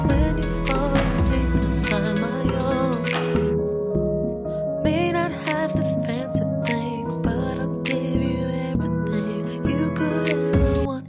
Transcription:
0.00 0.12 D#3 medium
0.00 0.11 F#3 medium
0.00 0.12 A#3 medium
0.00 0.12 C#4 medium
0.00 0.16 A#4 medium
0.00 0.42 C#5 medium
0.00 1.01 D#5 medium
0.10 0.98 E1 loud
0.10 0.52 E3 loud
0.10 3.54 G#3 medium
0.10 3.54 B3 medium
0.10 3.54 E4 medium
0.10 1.29 B4 loud
0.10 3.54 B4 loud
0.10 kick loud
0.10 closed hi-hat medium
0.31 1.40 G#3 medium
0.42 0.96 C#5 medium
0.42 closed hi-hat medium
0.53 0.96 E3 medium
0.75 1.84 B3 medium
0.75 cross-stick loud
0.75 closed hi-hat medium
0.97 1.09 F#1 loud
0.97 1.39 E3 medium
0.97 2.16 C#5 medium
0.97 clap loud
1.08 1.18 E1 loud
1.18 1.84 B1 loud
1.18 2.27 E4 medium
1.18 kick medium
1.18 closed hi-hat medium
1.26 1.84 B4 medium
1.26 closed hi-hat medium
1.33 closed hi-hat loud
1.40 1.82 E3 medium
1.62 closed hi-hat medium
1.83 2.26 E3 loud
1.83 3.03 B4 loud
1.83 closed hi-hat medium
2.06 3.14 G#3 medium
2.06 closed hi-hat medium
2.16 2.70 C#5 medium
2.16 closed hi-hat medium
2.27 2.69 E3 medium
2.49 3.58 B3 medium
2.49 cross-stick loud
2.60 closed hi-hat medium
2.70 3.12 E3 loud
2.70 3.57 C#5 medium
2.70 closed hi-hat medium
2.92 3.58 E4 medium
2.92 closed hi-hat loud
3.04 5.09 B4 medium
3.14 3.57 E3 medium
3.14 5.42 G#4 medium
3.14 clap loud
3.36 cross-stick loud
3.58 4.00 D#3 medium
3.58 4.77 C#5 medium
3.79 4.88 F#3 medium
3.90 4.44 D#5 medium
4.01 4.43 D#3 medium
4.23 5.32 A#3 medium
4.45 4.87 D#3 medium
4.45 5.64 D#5 medium
4.66 5.75 C#4 medium
4.77 5.31 C#5 medium
4.88 5.30 D#3 medium
5.32 5.74 D#3 medium
5.32 6.51 C#5 loud
5.54 6.62 F#3 medium
5.64 6.18 D#5 medium
5.75 6.17 D#3 medium
5.97 7.05 A#3 medium
6.19 6.61 D#3 medium
6.19 7.97 D#5 medium
6.40 7.05 C#4 medium
6.51 7.37 C#5 medium
6.62 7.06 D#3 medium
6.62 7.11 A#4 medium
7.05 7.47 E3 medium
7.05 8.25 B4 medium
7.27 8.36 G#3 medium
7.38 7.92 C#5 medium
7.49 7.91 E3 medium
7.71 8.79 B3 medium
7.92 8.34 E3 medium
7.92 9.11 C#5 medium
8.14 9.23 E4 medium
8.25 8.79 B4 medium
8.36 8.77 E3 medium
8.79 9.21 E3 loud
8.79 9.99 B4 loud
9.02 10.10 G#3 medium
9.12 9.66 C#5 medium
9.23 9.64 E3 medium
9.44 10.53 B3 medium
9.66 10.08 E3 medium
9.66 10.53 C#5 medium
9.88 10.53 E4 medium
9.99 10.85 B4 medium
10.09 10.53 E3 medium
10.09 10.85 G#4 medium
10.53 10.85 D#2 loud
10.53 10.85 C#5 loud
10.53 kick loud
10.53 closed hi-hat medium
10.53 crash loud
10.75 closed hi-hat medium

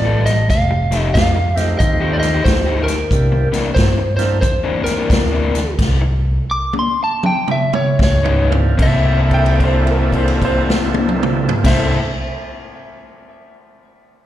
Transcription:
0.00 0.48 A1 loud
0.00 0.25 D5 medium
0.05 0.30 G3 medium
0.05 0.30 B3 medium
0.05 0.30 F4 medium
0.05 0.30 A4 medium
0.26 0.50 D#5 medium
0.26 snare soft
0.26 closed hi-hat medium
0.50 1.13 F1 medium
0.50 1.01 F5 medium
0.50 kick medium
0.50 snare soft
0.50 closed hi-hat medium
0.71 muted overdriven electric guitar stroke soft
0.92 1.07 F3 medium
0.92 1.07 A3 medium
0.92 1.07 D#4 medium
0.92 1.07 G4 medium
0.92 snare soft
0.92 closed hi-hat medium
1.01 1.13 D#5 medium
1.14 1.79 F2 medium
1.14 1.61 F5 medium
1.14 muted overdriven electric guitar stroke soft
1.14 kick medium
1.14 snare loud
1.14 closed hi-hat medium
1.36 muted overdriven electric guitar stroke soft
1.56 2.40 A3 medium
1.56 2.41 C4 medium
1.56 2.41 D#4 medium
1.56 2.41 F4 medium
1.56 2.41 G4 medium
1.56 snare soft
1.56 closed hi-hat medium
1.61 1.76 D#5 medium
1.79 2.44 D#2 medium
1.79 2.13 D#5 medium
1.79 muted overdriven electric guitar stroke soft
1.79 kick medium
1.79 closed hi-hat medium
2.01 2.26 F3 medium
2.01 2.26 A3 medium
2.01 2.26 D#4 medium
2.01 2.26 G4 medium
2.13 2.19 D5 medium
2.20 2.43 D#5 medium
2.20 closed hi-hat medium
2.24 snare soft
2.34 2.53 F3 medium
2.34 2.52 A3 medium
2.34 2.52 D#4 medium
2.34 2.52 G4 medium
2.44 3.09 D2 medium
2.44 2.83 C5 medium
2.44 kick medium
2.44 snare loud
2.44 closed hi-hat medium
2.67 2.92 F3 medium
2.67 2.92 A3 medium
2.67 2.91 D#4 medium
2.67 2.91 G4 medium
2.84 3.70 A#4 medium
2.88 snare soft
2.88 closed hi-hat medium
3.11 3.50 C2 medium
3.11 3.49 A#3 medium
3.11 3.49 C4 soft
3.11 3.49 D4 soft
3.11 3.49 E4 soft
3.11 3.50 G4 medium
3.11 kick medium
3.11 closed hi-hat medium
3.32 muted overdriven electric guitar stroke soft
3.52 3.68 C3 medium
3.52 3.68 E3 medium
3.52 3.68 A#3 medium
3.52 3.68 D4 medium
3.52 muted upright bass stroke soft
3.52 snare soft
3.52 closed hi-hat medium
3.75 4.41 G2 medium
3.75 4.15 C5 medium
3.75 muted overdriven electric guitar stroke soft
3.75 kick medium
3.75 snare loud
3.75 closed hi-hat medium
3.98 muted overdriven electric guitar stroke soft
4.17 4.40 A#3 medium
4.17 4.40 C4 medium
4.17 4.40 D4 medium
4.17 4.40 E4 medium
4.17 4.41 A#4 medium
4.17 4.40 C5 medium
4.17 snare soft
4.17 closed hi-hat medium
4.41 4.82 E2 medium
4.41 4.84 C5 medium
4.41 muted overdriven electric guitar stroke soft
4.41 kick medium
4.41 closed hi-hat medium
4.64 4.90 C3 medium
4.64 4.90 E3 medium
4.64 4.89 A#3 medium
4.64 4.89 D4 medium
4.84 5.74 A#4 medium
4.84 muted upright bass stroke soft
4.84 closed hi-hat medium
4.88 snare soft
4.97 5.17 C3 medium
4.97 5.17 E3 medium
4.97 5.17 A#3 medium
4.97 5.16 D4 medium
5.10 5.77 D2 loud
5.10 kick medium
5.10 snare loud
5.10 closed hi-hat medium
5.32 5.58 C3 medium
5.32 5.58 E3 medium
5.32 5.58 A#3 medium
5.32 5.58 D4 medium
5.55 snare soft
5.55 closed hi-hat medium
5.79 6.37 C2 medium
5.79 kick medium
5.79 snare medium
5.79 crash medium
6.01 muted overdriven electric guitar stroke soft
6.51 6.74 D6 loud
6.73 high tom medium
6.79 7.00 C6 medium
7.04 7.25 A5 medium
7.23 7.49 G5 medium
7.23 mid tom medium
7.48 7.74 E5 medium
7.48 mid tom medium
7.73 7.99 C#5 medium
7.73 mid tom medium
7.99 8.76 C#2 medium
7.99 kick medium
7.99 snare medium
7.99 floor tom medium
8.04 8.51 C#5 medium
8.23 8.54 C#3 medium
8.23 8.54 F3 medium
8.23 8.54 B3 medium
8.23 8.54 D#4 medium
8.23 floor tom medium
8.49 8.71 A#3 medium
8.49 8.74 C4 medium
8.49 8.76 D4 medium
8.49 8.76 E4 medium
8.49 8.76 A#4 medium
8.49 floor tom medium
8.72 11.49 A#3 medium
8.72 11.50 C4 medium
8.78 11.48 C2 medium
8.78 11.63 C3 medium
8.78 11.65 A#3 medium
8.78 11.52 D4 medium
8.78 11.66 E4 loud
8.78 11.54 E4 medium
8.78 kick medium
8.78 crash medium
8.82 11.67 A4 medium
8.82 11.55 A4 medium
8.82 11.50 E5 medium
9.31 9.60 G5 medium
9.31 kick soft
9.31 crash soft
9.46 crash soft
9.60 9.88 C5 medium
9.60 kick medium
9.60 crash soft
9.87 10.15 A#4 medium
9.87 crash soft
10.13 10.42 C5 medium
10.13 kick medium
10.13 crash soft
10.28 crash soft
10.42 11.51 C5 medium
10.42 kick medium
10.42 crash soft
10.70 snare medium
10.94 high tom loud
11.09 mid tom medium
11.23 mid tom loud
11.49 floor tom loud
11.58 11.92 A#3 medium
11.58 11.94 C4 medium
11.63 11.94 C2 medium
11.63 11.95 C3 loud
11.63 11.96 A#3 loud
11.63 11.95 D4 medium
11.63 11.96 E4 loud
11.63 11.97 E4 medium
11.63 11.96 C5 medium
11.63 11.94 E5 medium
11.63 kick loud
11.63 snare medium
11.63 crash loud
11.68 11.97 A4 loud
11.68 11.98 A4 medium

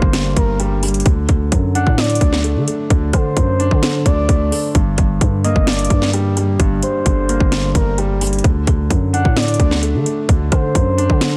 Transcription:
0.00 0.35 G1 loud
0.00 0.13 G2 loud
0.00 0.83 D3 medium
0.00 0.60 G3 medium
0.00 1.07 A#3 loud
0.00 0.33 C5 medium
0.00 kick medium
0.13 0.35 G2 medium
0.13 snare loud
0.13 closed hi-hat medium
0.37 1.03 G1 loud
0.37 1.06 G2 medium
0.37 0.59 A#4 medium
0.37 kick loud
0.37 closed hi-hat medium
0.60 0.82 G3 medium
0.60 closed hi-hat medium
0.83 1.06 G3 medium
0.83 closed hi-hat medium
0.83 open hi-hat medium
0.88 closed hi-hat medium
0.94 closed hi-hat medium
1.00 closed hi-hat medium
1.06 1.28 D2 loud
1.06 1.28 D3 medium
1.06 kick loud
1.06 closed hi-hat medium
1.29 1.51 D2 loud
1.29 1.97 D3 medium
1.29 kick loud
1.29 closed hi-hat medium
1.52 1.85 F#2 loud
1.52 2.68 F#3 medium
1.52 kick loud
1.52 closed hi-hat medium
1.75 2.90 D4 loud
1.75 1.97 F#5 medium
1.75 closed hi-hat medium
1.87 2.20 A2 loud
1.87 kick medium
1.98 2.20 D3 medium
1.98 2.42 D5 medium
1.98 snare loud
1.98 closed hi-hat soft
2.04 closed hi-hat medium
2.10 closed hi-hat medium
2.15 closed hi-hat medium
2.21 2.57 D2 loud
2.21 2.89 D3 medium
2.21 kick loud
2.21 closed hi-hat medium
2.33 snare medium
2.44 2.66 A3 loud
2.44 closed hi-hat medium
2.56 2.67 D3 loud
2.67 3.83 A3 medium
2.67 closed hi-hat medium
2.90 3.13 D2 loud
2.90 3.12 D3 medium
2.90 kick loud
2.90 closed hi-hat medium
3.13 3.81 D3 medium
3.13 3.36 D3 loud
3.13 4.02 C5 medium
3.13 kick loud
3.13 cross-stick medium
3.13 closed hi-hat medium
3.37 3.70 F#2 loud
3.37 4.52 F#3 medium
3.37 kick loud
3.37 closed hi-hat medium
3.60 4.75 D4 loud
3.60 closed hi-hat medium
3.71 4.04 D3 loud
3.71 kick medium
3.83 4.04 D3 medium
3.83 snare loud
3.83 closed hi-hat medium
4.06 4.28 D2 loud
4.06 4.75 D3 medium
4.06 4.71 D5 medium
4.06 kick loud
4.06 closed hi-hat medium
4.29 4.51 D2 loud
4.29 4.50 A3 medium
4.29 kick loud
4.29 closed hi-hat medium
4.52 4.75 A3 medium
4.52 open hi-hat medium
4.75 4.97 G1 loud
4.75 4.96 G2 medium
4.75 kick loud
4.75 closed hi-hat medium
4.98 5.20 G1 loud
4.98 5.66 G2 medium
4.98 kick loud
4.98 closed hi-hat medium
5.21 5.54 G2 loud
5.21 6.37 D3 medium
5.21 kick loud
5.21 closed hi-hat medium
5.44 6.60 A#3 loud
5.44 5.66 D#5 medium
5.44 closed hi-hat medium
5.56 5.89 G1 loud
5.56 kick medium
5.67 5.89 G2 medium
5.67 6.11 D5 loud
5.67 snare loud
5.67 closed hi-hat soft
5.73 closed hi-hat medium
5.79 closed hi-hat medium
5.85 closed hi-hat medium
5.90 6.57 G2 loud
5.90 6.58 G2 medium
5.90 kick loud
5.90 closed hi-hat medium
6.02 snare medium
6.13 6.35 G3 loud
6.13 closed hi-hat medium
6.37 7.52 G3 medium
6.37 closed hi-hat medium
6.60 6.82 G1 loud
6.60 6.81 G2 loud
6.60 kick loud
6.60 closed hi-hat medium
6.83 7.50 G2 medium
6.83 7.71 C5 medium
6.83 closed hi-hat medium
7.06 7.39 G1 loud
7.06 8.21 D3 medium
7.06 kick loud
7.06 closed hi-hat medium
7.29 8.44 A#3 medium
7.29 closed hi-hat medium
7.40 7.74 G1 loud
7.40 kick medium
7.52 7.74 G2 medium
7.52 snare loud
7.52 closed hi-hat medium
7.75 8.41 G1 loud
7.75 8.44 G2 medium
7.75 7.97 A#4 medium
7.75 kick loud
7.75 closed hi-hat medium
7.98 8.20 G3 medium
7.98 closed hi-hat medium
8.21 8.44 G3 medium
8.21 closed hi-hat medium
8.21 open hi-hat medium
8.27 closed hi-hat medium
8.33 closed hi-hat medium
8.39 closed hi-hat medium
8.44 8.66 D2 loud
8.44 8.66 D3 medium
8.44 kick loud
8.44 closed hi-hat medium
8.67 8.90 D2 loud
8.67 9.36 D3 medium
8.67 kick loud
8.67 closed hi-hat medium
8.90 9.24 F#2 loud
8.90 10.06 F#3 medium
8.90 kick loud
8.90 closed hi-hat medium
9.13 10.29 D4 medium
9.13 9.35 F#5 medium
9.13 closed hi-hat medium
9.25 9.58 A2 loud
9.25 kick medium
9.36 9.58 D3 medium
9.36 9.80 D5 medium
9.36 snare loud
9.36 closed hi-hat soft
9.42 closed hi-hat medium
9.48 closed hi-hat medium
9.54 closed hi-hat medium
9.60 9.96 D2 loud
9.60 10.27 D3 medium
9.60 kick loud
9.60 closed hi-hat medium
9.71 snare medium
9.83 10.04 A3 medium
9.83 closed hi-hat medium
9.94 10.05 D3 loud
10.06 11.21 A3 medium
10.06 closed hi-hat medium
10.29 10.51 D2 loud
10.29 10.50 D3 medium
10.29 kick loud
10.29 closed hi-hat medium
10.52 11.20 D3 medium
10.52 10.74 D3 loud
10.52 11.36 C5 medium
10.52 kick loud
10.52 cross-stick medium
10.52 closed hi-hat medium
10.75 11.08 F#2 loud
10.75 11.36 F#3 medium
10.75 kick loud
10.75 closed hi-hat medium
10.98 11.36 D4 loud
10.98 closed hi-hat medium
11.10 11.36 D3 loud
11.10 kick medium
11.21 11.36 D3 medium
11.21 snare loud
11.21 closed hi-hat medium

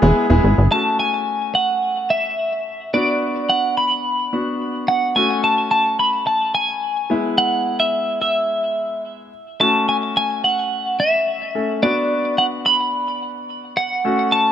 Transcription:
0.02 0.13 E1 loud
0.02 0.25 G#3 medium
0.02 0.25 B3 medium
0.02 0.25 E4 medium
0.02 0.25 G#4 loud
0.30 0.40 E1 medium
0.30 0.64 G#3 medium
0.30 0.64 B3 medium
0.30 0.64 E4 medium
0.30 0.64 G#4 loud
0.44 0.54 G#1 medium
0.58 0.68 G1 medium
0.71 2.90 A3 medium
0.71 2.90 C#4 medium
0.71 2.90 F#4 medium
0.71 0.99 A5 medium
1.00 1.55 G#5 medium
1.55 2.12 F#5 medium
2.10 2.90 E5 medium
2.93 4.30 B3 medium
2.93 4.30 D4 medium
2.93 4.30 F#4 medium
2.93 3.51 D5 medium
3.49 3.77 F#5 medium
3.77 4.92 B5 loud
4.33 5.16 B3 soft
4.33 5.16 D4 soft
4.33 5.15 F#4 medium
4.88 5.14 F#5 medium
5.16 7.07 A3 medium
5.16 7.07 C#4 medium
5.16 7.07 F#4 medium
5.16 5.43 G#5 loud
5.44 5.70 A5 medium
5.71 5.99 A5 medium
5.99 6.26 B5 medium
6.27 6.53 A5 medium
6.55 7.34 G#5 medium
7.10 9.29 G#3 medium
7.10 9.29 B3 medium
7.10 9.29 E4 medium
7.38 7.77 F#5 loud
7.80 8.19 E5 medium
8.22 9.01 E5 medium
9.60 11.51 A3 medium
9.60 11.51 C#4 medium
9.60 11.51 F#4 medium
9.60 9.87 A5 medium
9.89 9.96 G#5 medium
10.17 10.44 G#5 medium
10.44 10.96 F#5 medium
11.00 11.82 E5 medium
11.55 11.83 A3 soft
11.55 11.83 C#4 soft
11.55 11.83 A4 medium
11.82 14.01 B3 medium
11.82 14.01 D4 medium
11.82 14.01 F#4 medium
11.82 12.35 D5 medium
12.38 12.46 F#5 loud
12.66 13.81 B5 loud
13.77 14.34 F#5 medium
14.04 14.52 A3 medium
14.04 14.52 C#4 medium
14.04 14.52 F#4 medium
14.32 14.52 A5 medium

